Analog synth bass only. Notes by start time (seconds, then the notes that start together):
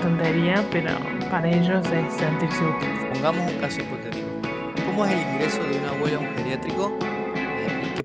Already playing: B1
0.24 C#2
0.72 C#2
0.88 C#3
1.21 C#2
1.85 C#2
2.49 B1
2.82 C#2
3.47 F#1
3.80 A1
4.44 B1
4.75 C#2
5.07 B1
5.41 C#2
5.89 C#2
6.04 C#3
6.38 D#2
7.01 C#2
7.65 C2